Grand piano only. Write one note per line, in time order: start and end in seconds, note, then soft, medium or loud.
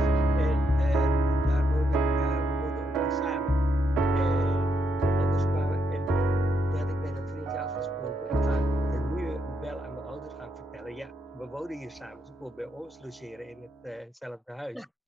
0.00 1.40 G#2 medium
0.00 0.88 C#4 medium
0.00 0.89 D#4 medium
0.00 0.89 E4 medium
0.00 0.89 G#4 medium
0.94 1.89 C#4 medium
0.94 1.89 D#4 medium
0.94 1.89 E4 medium
0.94 1.89 G#4 medium
1.93 2.90 C#4 medium
1.93 2.90 D#4 medium
1.93 2.91 E4 medium
1.93 2.90 G#4 medium
2.95 3.92 C#4 medium
2.95 3.93 D#4 medium
2.95 3.93 E4 medium
2.95 3.93 B4 medium
3.96 5.50 C#3 medium
3.96 4.96 C#4 medium
3.96 4.96 E4 medium
3.96 4.96 F#4 medium
3.96 4.96 A4 medium
5.02 6.03 C#4 medium
5.02 6.03 E4 medium
5.02 6.03 F#4 soft
5.02 6.04 A4 medium
6.08 7.13 C#4 medium
6.08 7.13 E4 soft
6.08 7.13 F#4 medium
6.08 6.16 A#4 medium
6.16 6.67 B4 medium
7.46 7.73 D#5 soft
7.46 7.73 F#5 soft
7.75 8.03 B4 soft
7.75 8.02 D#5 soft
8.03 8.58 A4 soft
8.03 8.58 C#5 soft
8.30 11.92 C#2 soft
8.30 11.90 C#4 soft
8.30 11.91 D#4 soft
8.30 11.93 E4 soft
8.35 11.95 G#4 medium